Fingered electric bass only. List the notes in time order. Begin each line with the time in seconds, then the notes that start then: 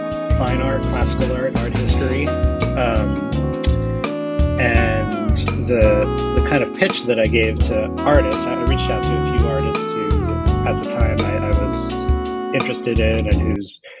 0.11 muted fingered electric bass stroke
0.31 A1
0.48 B1
0.66 A1
0.83 B1
1.02 C#2
1.18 B1
1.55 B1
1.74 A1
1.90 E2
2.61 B1
2.96 C#2
3.32 D2
3.67 A1
4.39 E1
4.75 G1
5.30 F#1
5.82 B1
7.25 D#2
7.61 E2
8.67 B1
9.03 D2
9.39 D2
10.11 E1
10.47 G1
11.01 F#1
11.53 B1
12.96 D#2
13.32 E2